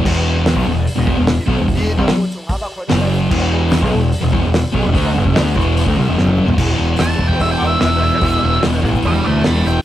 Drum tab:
CC |x---------------|----------------|x---------------|----------------|
HH |----o---o---o---|o---o---o---o---|----o---o---o---|o---o---o-------|
SD |----o-------o---|----o-------o---|----o-------o---|----o-------o---|
T1 |----------------|----------------|----------------|-------------o--|
T2 |----------------|----------------|----------------|--------------o-|
FT |----------------|----------------|----------------|---------------o|
BD |o----o----o---o-|o--o----o-------|o----o----o---o-|o--o--o--o------|

CC |x---------------|----------------|
HH |----o---o---o---|o---o---o---o---|
SD |----o-------o---|----o-------o---|
T1 |----------------|----------------|
T2 |----------------|----------------|
FT |----------------|----------------|
BD |o-----ooo-------|o-----ooo-------|